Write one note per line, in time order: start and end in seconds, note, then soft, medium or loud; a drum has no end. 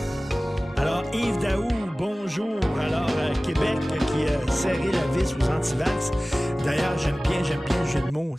0.00 0.53 G#2 medium
0.00 0.19 A#3 medium
0.00 0.31 A#3 medium
0.00 0.19 C#4 medium
0.00 0.31 C#4 medium
0.00 0.19 F#4 medium
0.00 0.28 F#4 medium
0.00 0.19 G#4 medium
0.11 0.28 C#2 medium
0.11 closed hi-hat medium
0.30 0.70 G1 medium
0.30 0.65 A#3 medium
0.30 0.75 A#3 medium
0.30 0.65 C#4 medium
0.30 0.75 C#4 medium
0.30 0.78 F4 medium
0.30 0.66 F#4 medium
0.30 0.66 A#4 medium
0.30 kick medium
0.30 cross-stick loud
0.30 closed hi-hat medium
0.56 kick medium
0.56 cross-stick soft
0.56 closed hi-hat medium
0.76 1.17 G#1 medium
0.76 1.46 G#2 medium
0.76 1.11 G#3 medium
0.76 1.04 G#3 medium
0.76 1.12 C#4 medium
0.76 1.04 C#4 soft
0.76 1.12 F4 medium
0.76 1.06 F4 soft
0.76 1.12 G#4 medium
0.76 kick loud
0.76 closed hi-hat medium
0.80 1.06 D#4 medium
1.04 1.69 G#3 medium
1.04 1.93 C#4 medium
1.04 1.94 F4 medium
1.04 closed hi-hat soft
1.22 1.63 A#1 medium
1.22 1.58 G#3 medium
1.22 1.58 C#4 medium
1.22 1.29 E4 soft
1.22 1.58 G#4 medium
1.22 cross-stick medium
1.22 closed hi-hat medium
1.29 1.61 F4 medium
1.50 kick medium
1.50 closed hi-hat medium
1.70 2.59 G#3 soft
1.70 2.59 C4 soft
1.70 2.59 D#4 medium
1.70 kick loud
1.70 crash medium
2.61 2.85 G#1 medium
2.61 3.31 G#2 medium
2.61 3.32 F#3 medium
2.61 2.97 A#3 medium
2.61 3.32 A#3 soft
2.61 2.97 C4 medium
2.61 3.08 C4 medium
2.61 2.97 F#4 medium
2.61 2.97 G#4 medium
2.61 kick loud
2.61 crash loud
2.61 tambourine medium
2.89 3.09 A#1 medium
2.89 closed hi-hat medium
2.89 tambourine medium
3.08 3.48 F#1 medium
3.08 3.43 A#3 medium
3.08 3.43 C4 medium
3.08 3.52 C4 medium
3.08 3.52 D#4 medium
3.08 3.44 F#4 medium
3.08 3.44 G#4 medium
3.08 3.58 G#4 medium
3.08 snare loud
3.08 clap loud
3.08 closed hi-hat medium
3.08 tambourine loud
3.35 kick medium
3.35 clap medium
3.35 closed hi-hat medium
3.35 tambourine soft
3.54 3.95 F1 medium
3.54 4.23 D#3 medium
3.54 4.23 A3 medium
3.54 3.90 C4 medium
3.54 4.24 C4 medium
3.54 3.90 D#4 medium
3.54 4.44 D#4 medium
3.54 3.90 F4 medium
3.54 3.90 A4 medium
3.54 4.30 A4 medium
3.54 kick loud
3.54 closed hi-hat medium
3.54 tambourine medium
3.81 snare soft
3.81 closed hi-hat medium
3.81 tambourine medium
4.01 4.24 G#1 medium
4.01 4.36 C4 medium
4.01 4.36 D#4 medium
4.01 4.36 F4 medium
4.01 4.08 F#4 medium
4.01 kick medium
4.01 snare loud
4.01 clap medium
4.01 closed hi-hat medium
4.01 tambourine medium
4.08 4.39 A4 medium
4.27 4.45 A1 medium
4.27 4.47 C5 medium
4.27 kick medium
4.27 snare soft
4.27 closed hi-hat medium
4.27 tambourine medium
4.47 4.74 A#1 medium
4.47 5.16 A#2 medium
4.47 4.80 C#3 medium
4.47 4.80 G#3 soft
4.47 5.36 A#3 medium
4.47 4.82 C4 medium
4.47 4.82 C#4 medium
4.47 5.10 F4 medium
4.47 4.82 G#4 medium
4.47 4.95 A#4 medium
4.47 4.83 A#4 medium
4.47 4.80 C5 medium
4.47 kick loud
4.47 closed hi-hat medium
4.47 tambourine medium
4.74 4.91 C#2 medium
4.74 closed hi-hat medium
4.74 tambourine soft
4.93 5.33 C2 medium
4.93 5.28 C4 medium
4.93 5.29 C#4 medium
4.93 5.02 G#4 medium
4.93 5.29 G#4 medium
4.93 5.29 C5 medium
4.93 snare loud
4.93 clap medium
4.93 closed hi-hat medium
4.93 tambourine loud
5.11 5.20 F4 medium
5.20 5.42 D4 medium
5.20 5.82 F#4 medium
5.20 kick medium
5.20 closed hi-hat medium
5.20 tambourine soft
5.40 5.80 A#1 loud
5.40 6.09 A#2 medium
5.40 5.73 F#3 medium
5.40 5.73 G#3 medium
5.40 5.74 D4 medium
5.40 5.75 F#4 medium
5.40 5.75 G#4 medium
5.40 5.75 A#4 medium
5.40 kick loud
5.40 closed hi-hat medium
5.40 tambourine medium
5.66 snare soft
5.66 closed hi-hat medium
5.66 tambourine medium
5.86 6.09 G#1 medium
5.86 6.20 D4 medium
5.86 6.21 F#4 medium
5.86 6.21 G#4 medium
5.86 6.21 C5 loud
5.86 kick medium
5.86 snare loud
5.86 clap medium
5.86 closed hi-hat loud
5.86 tambourine medium
6.12 6.30 A1 medium
6.12 kick medium
6.12 closed hi-hat medium
6.12 tambourine medium
6.31 6.54 A#1 loud
6.31 7.00 A#2 medium
6.31 6.66 C#4 medium
6.31 6.67 F4 medium
6.31 6.67 F#4 medium
6.31 6.67 G#4 loud
6.31 kick loud
6.31 closed hi-hat medium
6.31 tambourine medium
6.58 6.76 D#2 medium
6.58 6.87 F#3 medium
6.58 6.87 G#3 soft
6.58 6.80 C#4 soft
6.58 6.88 F4 medium
6.58 closed hi-hat medium
6.58 tambourine medium
6.77 7.18 C#2 medium
6.77 7.13 C#4 medium
6.77 7.24 C#4 medium
6.77 7.68 D#4 medium
6.77 7.13 F4 medium
6.77 7.13 F#4 medium
6.77 7.13 A#4 medium
6.77 snare loud
6.77 clap loud
6.77 closed hi-hat medium
6.77 tambourine loud
6.82 7.28 G#4 medium
7.05 kick medium
7.05 clap medium
7.05 closed hi-hat medium
7.05 tambourine soft
7.24 7.64 C2 medium
7.24 8.11 F#3 medium
7.24 7.59 C#4 medium
7.24 8.11 C#4 medium
7.24 7.59 F4 medium
7.24 7.59 F#4 medium
7.24 7.60 A#4 medium
7.24 8.00 A#4 medium
7.24 kick loud
7.24 closed hi-hat medium
7.24 tambourine medium
7.51 closed hi-hat medium
7.51 tambourine medium
7.70 8.10 A#1 medium
7.70 8.05 C#4 medium
7.70 8.05 F4 medium
7.70 8.05 F#4 medium
7.70 8.05 A#4 medium
7.70 kick loud
7.70 snare loud
7.70 clap medium
7.70 closed hi-hat loud
7.70 tambourine medium
7.96 8.11 C#5 loud
7.96 kick medium
7.96 closed hi-hat medium
7.96 tambourine medium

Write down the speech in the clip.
Alors, Yves Daou, bonjour. Alors, euh, Québec qui a serré la vis aux antivax. D'ailleurs, j'aime bien, j'aime bien le jeu de mots.